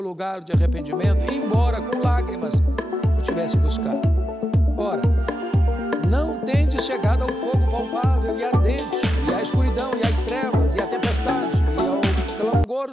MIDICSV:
0, 0, Header, 1, 5, 480
1, 0, Start_track
1, 0, Tempo, 500000
1, 514, Time_signature, 4, 2, 24, 8
1, 12134, End_track
2, 0, Start_track
2, 0, Title_t, "Analog synth pad"
2, 0, Program_c, 0, 89
2, 511, Note_on_c, 0, 74, 86
2, 513, Note_on_c, 0, 59, 82
2, 513, Note_on_c, 0, 69, 73
2, 2413, Note_off_c, 0, 74, 0
2, 2414, Note_off_c, 0, 59, 0
2, 2414, Note_off_c, 0, 69, 0
2, 2433, Note_on_c, 0, 57, 82
2, 2433, Note_on_c, 0, 76, 88
2, 2434, Note_on_c, 0, 66, 71
2, 4334, Note_off_c, 0, 57, 0
2, 4334, Note_off_c, 0, 66, 0
2, 4334, Note_off_c, 0, 76, 0
2, 4353, Note_on_c, 0, 58, 81
2, 4353, Note_on_c, 0, 77, 89
2, 4354, Note_on_c, 0, 67, 72
2, 6017, Note_off_c, 0, 58, 0
2, 6017, Note_off_c, 0, 67, 0
2, 6017, Note_off_c, 0, 77, 0
2, 6034, Note_on_c, 0, 60, 79
2, 6034, Note_on_c, 0, 69, 73
2, 6034, Note_on_c, 0, 79, 86
2, 8172, Note_off_c, 0, 60, 0
2, 8172, Note_off_c, 0, 69, 0
2, 8172, Note_off_c, 0, 79, 0
2, 8193, Note_on_c, 0, 81, 85
2, 8194, Note_on_c, 0, 62, 80
2, 8194, Note_on_c, 0, 71, 76
2, 10094, Note_off_c, 0, 62, 0
2, 10094, Note_off_c, 0, 71, 0
2, 10094, Note_off_c, 0, 81, 0
2, 10113, Note_on_c, 0, 69, 75
2, 10113, Note_on_c, 0, 78, 89
2, 10114, Note_on_c, 0, 64, 81
2, 12014, Note_off_c, 0, 64, 0
2, 12014, Note_off_c, 0, 69, 0
2, 12014, Note_off_c, 0, 78, 0
2, 12032, Note_on_c, 0, 65, 81
2, 12032, Note_on_c, 0, 70, 75
2, 12032, Note_on_c, 0, 79, 88
2, 12134, Note_off_c, 0, 65, 0
2, 12134, Note_off_c, 0, 70, 0
2, 12134, Note_off_c, 0, 79, 0
2, 12134, End_track
3, 0, Start_track
3, 0, Title_t, "Synth stab"
3, 0, Program_c, 1, 62
3, 8183, Note_on_c, 1, 59, 73
3, 8190, Note_on_c, 1, 66, 67
3, 8197, Note_on_c, 1, 69, 67
3, 8204, Note_on_c, 1, 74, 80
3, 8883, Note_off_c, 1, 59, 0
3, 8887, Note_off_c, 1, 66, 0
3, 8890, Note_off_c, 1, 69, 0
3, 8894, Note_off_c, 1, 74, 0
3, 8903, Note_on_c, 1, 59, 83
3, 8910, Note_on_c, 1, 66, 75
3, 8917, Note_on_c, 1, 69, 74
3, 8925, Note_on_c, 1, 74, 87
3, 10083, Note_off_c, 1, 59, 0
3, 10087, Note_off_c, 1, 66, 0
3, 10090, Note_off_c, 1, 69, 0
3, 10094, Note_off_c, 1, 74, 0
3, 10108, Note_on_c, 1, 61, 85
3, 10112, Note_on_c, 1, 66, 79
3, 10115, Note_on_c, 1, 69, 80
3, 10119, Note_on_c, 1, 76, 92
3, 10254, Note_off_c, 1, 61, 0
3, 10255, Note_off_c, 1, 66, 0
3, 10257, Note_off_c, 1, 69, 0
3, 10259, Note_off_c, 1, 76, 0
3, 10828, Note_on_c, 1, 61, 79
3, 10831, Note_on_c, 1, 66, 76
3, 10835, Note_on_c, 1, 69, 76
3, 10839, Note_on_c, 1, 80, 90
3, 11286, Note_off_c, 1, 61, 0
3, 11287, Note_off_c, 1, 66, 0
3, 11289, Note_off_c, 1, 69, 0
3, 11291, Note_off_c, 1, 80, 0
3, 11302, Note_on_c, 1, 61, 84
3, 11309, Note_on_c, 1, 66, 79
3, 11317, Note_on_c, 1, 69, 81
3, 11324, Note_on_c, 1, 76, 94
3, 12003, Note_off_c, 1, 61, 0
3, 12007, Note_off_c, 1, 66, 0
3, 12010, Note_off_c, 1, 69, 0
3, 12014, Note_off_c, 1, 76, 0
3, 12022, Note_on_c, 1, 62, 71
3, 12029, Note_on_c, 1, 67, 67
3, 12037, Note_on_c, 1, 70, 66
3, 12044, Note_on_c, 1, 77, 80
3, 12134, Note_off_c, 1, 62, 0
3, 12134, Note_off_c, 1, 67, 0
3, 12134, Note_off_c, 1, 70, 0
3, 12134, Note_off_c, 1, 77, 0
3, 12134, End_track
4, 0, Start_track
4, 0, Title_t, "Synth arpeggio sound"
4, 0, Program_c, 2, 84
4, 513, Note_on_c, 2, 57, 76
4, 587, Note_off_c, 2, 57, 0
4, 649, Note_on_c, 2, 59, 71
4, 734, Note_off_c, 2, 59, 0
4, 752, Note_on_c, 2, 62, 72
4, 864, Note_off_c, 2, 62, 0
4, 888, Note_on_c, 2, 66, 95
4, 945, Note_off_c, 2, 66, 0
4, 993, Note_on_c, 2, 69, 93
4, 1104, Note_off_c, 2, 69, 0
4, 1128, Note_on_c, 2, 57, 70
4, 1163, Note_off_c, 2, 57, 0
4, 1232, Note_on_c, 2, 59, 71
4, 1344, Note_off_c, 2, 59, 0
4, 1368, Note_on_c, 2, 62, 70
4, 1454, Note_off_c, 2, 62, 0
4, 1472, Note_on_c, 2, 66, 77
4, 1547, Note_off_c, 2, 66, 0
4, 1608, Note_on_c, 2, 69, 75
4, 1694, Note_off_c, 2, 69, 0
4, 1712, Note_on_c, 2, 57, 72
4, 1787, Note_off_c, 2, 57, 0
4, 1849, Note_on_c, 2, 59, 94
4, 1906, Note_off_c, 2, 59, 0
4, 1953, Note_on_c, 2, 62, 92
4, 2064, Note_off_c, 2, 62, 0
4, 2089, Note_on_c, 2, 66, 71
4, 2123, Note_off_c, 2, 66, 0
4, 2193, Note_on_c, 2, 69, 73
4, 2267, Note_off_c, 2, 69, 0
4, 2329, Note_on_c, 2, 57, 95
4, 2386, Note_off_c, 2, 57, 0
4, 2433, Note_on_c, 2, 57, 78
4, 2507, Note_off_c, 2, 57, 0
4, 2568, Note_on_c, 2, 61, 72
4, 2654, Note_off_c, 2, 61, 0
4, 2673, Note_on_c, 2, 64, 71
4, 2784, Note_off_c, 2, 64, 0
4, 2808, Note_on_c, 2, 66, 91
4, 2866, Note_off_c, 2, 66, 0
4, 2913, Note_on_c, 2, 69, 93
4, 3024, Note_off_c, 2, 69, 0
4, 3049, Note_on_c, 2, 57, 70
4, 3083, Note_off_c, 2, 57, 0
4, 3153, Note_on_c, 2, 61, 72
4, 3264, Note_off_c, 2, 61, 0
4, 3289, Note_on_c, 2, 64, 74
4, 3374, Note_off_c, 2, 64, 0
4, 3393, Note_on_c, 2, 66, 75
4, 3467, Note_off_c, 2, 66, 0
4, 3528, Note_on_c, 2, 69, 74
4, 3614, Note_off_c, 2, 69, 0
4, 3632, Note_on_c, 2, 57, 71
4, 3707, Note_off_c, 2, 57, 0
4, 3768, Note_on_c, 2, 61, 91
4, 3826, Note_off_c, 2, 61, 0
4, 3872, Note_on_c, 2, 64, 96
4, 3984, Note_off_c, 2, 64, 0
4, 4009, Note_on_c, 2, 66, 68
4, 4043, Note_off_c, 2, 66, 0
4, 4113, Note_on_c, 2, 69, 71
4, 4187, Note_off_c, 2, 69, 0
4, 4249, Note_on_c, 2, 57, 95
4, 4306, Note_off_c, 2, 57, 0
4, 4353, Note_on_c, 2, 58, 77
4, 4427, Note_off_c, 2, 58, 0
4, 4489, Note_on_c, 2, 62, 71
4, 4574, Note_off_c, 2, 62, 0
4, 4593, Note_on_c, 2, 65, 73
4, 4704, Note_off_c, 2, 65, 0
4, 4729, Note_on_c, 2, 67, 92
4, 4786, Note_off_c, 2, 67, 0
4, 4833, Note_on_c, 2, 70, 92
4, 4944, Note_off_c, 2, 70, 0
4, 4969, Note_on_c, 2, 58, 70
4, 5003, Note_off_c, 2, 58, 0
4, 5073, Note_on_c, 2, 62, 76
4, 5184, Note_off_c, 2, 62, 0
4, 5209, Note_on_c, 2, 65, 71
4, 5294, Note_off_c, 2, 65, 0
4, 5313, Note_on_c, 2, 67, 79
4, 5387, Note_off_c, 2, 67, 0
4, 5449, Note_on_c, 2, 70, 77
4, 5534, Note_off_c, 2, 70, 0
4, 5554, Note_on_c, 2, 58, 74
4, 5628, Note_off_c, 2, 58, 0
4, 5689, Note_on_c, 2, 62, 95
4, 5746, Note_off_c, 2, 62, 0
4, 5794, Note_on_c, 2, 65, 94
4, 5905, Note_off_c, 2, 65, 0
4, 5929, Note_on_c, 2, 67, 70
4, 5963, Note_off_c, 2, 67, 0
4, 6034, Note_on_c, 2, 69, 75
4, 6108, Note_off_c, 2, 69, 0
4, 6169, Note_on_c, 2, 57, 96
4, 6226, Note_off_c, 2, 57, 0
4, 6273, Note_on_c, 2, 57, 77
4, 6347, Note_off_c, 2, 57, 0
4, 6409, Note_on_c, 2, 60, 73
4, 6494, Note_off_c, 2, 60, 0
4, 6513, Note_on_c, 2, 64, 74
4, 6624, Note_off_c, 2, 64, 0
4, 6649, Note_on_c, 2, 67, 91
4, 6706, Note_off_c, 2, 67, 0
4, 6753, Note_on_c, 2, 69, 96
4, 6864, Note_off_c, 2, 69, 0
4, 6889, Note_on_c, 2, 57, 70
4, 6923, Note_off_c, 2, 57, 0
4, 6993, Note_on_c, 2, 60, 73
4, 7104, Note_off_c, 2, 60, 0
4, 7129, Note_on_c, 2, 64, 70
4, 7214, Note_off_c, 2, 64, 0
4, 7233, Note_on_c, 2, 67, 81
4, 7307, Note_off_c, 2, 67, 0
4, 7369, Note_on_c, 2, 69, 76
4, 7454, Note_off_c, 2, 69, 0
4, 7473, Note_on_c, 2, 57, 98
4, 7547, Note_off_c, 2, 57, 0
4, 7608, Note_on_c, 2, 64, 70
4, 7643, Note_off_c, 2, 64, 0
4, 7713, Note_on_c, 2, 69, 77
4, 7787, Note_off_c, 2, 69, 0
4, 7848, Note_on_c, 2, 69, 71
4, 7934, Note_off_c, 2, 69, 0
4, 7953, Note_on_c, 2, 64, 73
4, 8064, Note_off_c, 2, 64, 0
4, 8088, Note_on_c, 2, 69, 71
4, 8174, Note_off_c, 2, 69, 0
4, 8192, Note_on_c, 2, 57, 77
4, 8267, Note_off_c, 2, 57, 0
4, 8328, Note_on_c, 2, 59, 75
4, 8414, Note_off_c, 2, 59, 0
4, 8432, Note_on_c, 2, 62, 73
4, 8544, Note_off_c, 2, 62, 0
4, 8569, Note_on_c, 2, 66, 96
4, 8626, Note_off_c, 2, 66, 0
4, 8673, Note_on_c, 2, 69, 95
4, 8784, Note_off_c, 2, 69, 0
4, 8809, Note_on_c, 2, 57, 72
4, 8843, Note_off_c, 2, 57, 0
4, 8913, Note_on_c, 2, 59, 74
4, 9024, Note_off_c, 2, 59, 0
4, 9049, Note_on_c, 2, 62, 71
4, 9134, Note_off_c, 2, 62, 0
4, 9153, Note_on_c, 2, 66, 76
4, 9227, Note_off_c, 2, 66, 0
4, 9289, Note_on_c, 2, 69, 75
4, 9374, Note_off_c, 2, 69, 0
4, 9392, Note_on_c, 2, 57, 75
4, 9467, Note_off_c, 2, 57, 0
4, 9528, Note_on_c, 2, 59, 97
4, 9586, Note_off_c, 2, 59, 0
4, 9633, Note_on_c, 2, 62, 93
4, 9744, Note_off_c, 2, 62, 0
4, 9769, Note_on_c, 2, 66, 70
4, 9803, Note_off_c, 2, 66, 0
4, 9873, Note_on_c, 2, 69, 75
4, 9947, Note_off_c, 2, 69, 0
4, 10009, Note_on_c, 2, 57, 99
4, 10066, Note_off_c, 2, 57, 0
4, 10113, Note_on_c, 2, 57, 78
4, 10187, Note_off_c, 2, 57, 0
4, 10250, Note_on_c, 2, 61, 71
4, 10334, Note_off_c, 2, 61, 0
4, 10354, Note_on_c, 2, 64, 76
4, 10464, Note_off_c, 2, 64, 0
4, 10489, Note_on_c, 2, 66, 97
4, 10546, Note_off_c, 2, 66, 0
4, 10593, Note_on_c, 2, 69, 95
4, 10704, Note_off_c, 2, 69, 0
4, 10729, Note_on_c, 2, 57, 71
4, 10763, Note_off_c, 2, 57, 0
4, 10833, Note_on_c, 2, 61, 76
4, 10944, Note_off_c, 2, 61, 0
4, 10969, Note_on_c, 2, 64, 72
4, 11054, Note_off_c, 2, 64, 0
4, 11073, Note_on_c, 2, 66, 80
4, 11147, Note_off_c, 2, 66, 0
4, 11209, Note_on_c, 2, 69, 76
4, 11294, Note_off_c, 2, 69, 0
4, 11313, Note_on_c, 2, 57, 74
4, 11387, Note_off_c, 2, 57, 0
4, 11449, Note_on_c, 2, 61, 97
4, 11506, Note_off_c, 2, 61, 0
4, 11553, Note_on_c, 2, 64, 94
4, 11664, Note_off_c, 2, 64, 0
4, 11689, Note_on_c, 2, 66, 73
4, 11723, Note_off_c, 2, 66, 0
4, 11793, Note_on_c, 2, 69, 73
4, 11867, Note_off_c, 2, 69, 0
4, 11929, Note_on_c, 2, 57, 99
4, 11986, Note_off_c, 2, 57, 0
4, 12033, Note_on_c, 2, 58, 81
4, 12107, Note_off_c, 2, 58, 0
4, 12134, End_track
5, 0, Start_track
5, 0, Title_t, "Drums"
5, 514, Note_on_c, 9, 36, 102
5, 610, Note_off_c, 9, 36, 0
5, 994, Note_on_c, 9, 36, 93
5, 1090, Note_off_c, 9, 36, 0
5, 1233, Note_on_c, 9, 37, 65
5, 1329, Note_off_c, 9, 37, 0
5, 1474, Note_on_c, 9, 36, 104
5, 1570, Note_off_c, 9, 36, 0
5, 1849, Note_on_c, 9, 37, 63
5, 1945, Note_off_c, 9, 37, 0
5, 1953, Note_on_c, 9, 36, 95
5, 2049, Note_off_c, 9, 36, 0
5, 2433, Note_on_c, 9, 36, 107
5, 2529, Note_off_c, 9, 36, 0
5, 2673, Note_on_c, 9, 37, 71
5, 2769, Note_off_c, 9, 37, 0
5, 2913, Note_on_c, 9, 36, 95
5, 3009, Note_off_c, 9, 36, 0
5, 3153, Note_on_c, 9, 37, 66
5, 3249, Note_off_c, 9, 37, 0
5, 3393, Note_on_c, 9, 36, 106
5, 3489, Note_off_c, 9, 36, 0
5, 3873, Note_on_c, 9, 36, 96
5, 3969, Note_off_c, 9, 36, 0
5, 4353, Note_on_c, 9, 36, 108
5, 4449, Note_off_c, 9, 36, 0
5, 4833, Note_on_c, 9, 36, 96
5, 4929, Note_off_c, 9, 36, 0
5, 5073, Note_on_c, 9, 37, 68
5, 5169, Note_off_c, 9, 37, 0
5, 5313, Note_on_c, 9, 36, 112
5, 5409, Note_off_c, 9, 36, 0
5, 5689, Note_on_c, 9, 37, 67
5, 5785, Note_off_c, 9, 37, 0
5, 5793, Note_on_c, 9, 36, 96
5, 5889, Note_off_c, 9, 36, 0
5, 6273, Note_on_c, 9, 36, 107
5, 6369, Note_off_c, 9, 36, 0
5, 6513, Note_on_c, 9, 37, 74
5, 6609, Note_off_c, 9, 37, 0
5, 6753, Note_on_c, 9, 36, 97
5, 6849, Note_off_c, 9, 36, 0
5, 6993, Note_on_c, 9, 37, 71
5, 7089, Note_off_c, 9, 37, 0
5, 7234, Note_on_c, 9, 36, 109
5, 7330, Note_off_c, 9, 36, 0
5, 7714, Note_on_c, 9, 36, 95
5, 7810, Note_off_c, 9, 36, 0
5, 8194, Note_on_c, 9, 36, 104
5, 8290, Note_off_c, 9, 36, 0
5, 8433, Note_on_c, 9, 46, 93
5, 8529, Note_off_c, 9, 46, 0
5, 8569, Note_on_c, 9, 46, 53
5, 8665, Note_off_c, 9, 46, 0
5, 8670, Note_on_c, 9, 38, 104
5, 8674, Note_on_c, 9, 36, 92
5, 8766, Note_off_c, 9, 38, 0
5, 8770, Note_off_c, 9, 36, 0
5, 8913, Note_on_c, 9, 37, 73
5, 8913, Note_on_c, 9, 46, 98
5, 9009, Note_off_c, 9, 37, 0
5, 9009, Note_off_c, 9, 46, 0
5, 9154, Note_on_c, 9, 36, 106
5, 9250, Note_off_c, 9, 36, 0
5, 9393, Note_on_c, 9, 46, 97
5, 9489, Note_off_c, 9, 46, 0
5, 9529, Note_on_c, 9, 37, 72
5, 9625, Note_off_c, 9, 37, 0
5, 9631, Note_on_c, 9, 38, 103
5, 9634, Note_on_c, 9, 36, 94
5, 9727, Note_off_c, 9, 38, 0
5, 9730, Note_off_c, 9, 36, 0
5, 9874, Note_on_c, 9, 46, 94
5, 9970, Note_off_c, 9, 46, 0
5, 10114, Note_on_c, 9, 36, 101
5, 10210, Note_off_c, 9, 36, 0
5, 10353, Note_on_c, 9, 37, 78
5, 10353, Note_on_c, 9, 46, 89
5, 10449, Note_off_c, 9, 37, 0
5, 10449, Note_off_c, 9, 46, 0
5, 10590, Note_on_c, 9, 38, 102
5, 10594, Note_on_c, 9, 36, 89
5, 10686, Note_off_c, 9, 38, 0
5, 10690, Note_off_c, 9, 36, 0
5, 10833, Note_on_c, 9, 46, 93
5, 10929, Note_off_c, 9, 46, 0
5, 11074, Note_on_c, 9, 36, 102
5, 11170, Note_off_c, 9, 36, 0
5, 11313, Note_on_c, 9, 46, 96
5, 11409, Note_off_c, 9, 46, 0
5, 11551, Note_on_c, 9, 38, 107
5, 11554, Note_on_c, 9, 36, 91
5, 11647, Note_off_c, 9, 38, 0
5, 11650, Note_off_c, 9, 36, 0
5, 11686, Note_on_c, 9, 38, 33
5, 11782, Note_off_c, 9, 38, 0
5, 11793, Note_on_c, 9, 46, 93
5, 11889, Note_off_c, 9, 46, 0
5, 12033, Note_on_c, 9, 36, 103
5, 12129, Note_off_c, 9, 36, 0
5, 12134, End_track
0, 0, End_of_file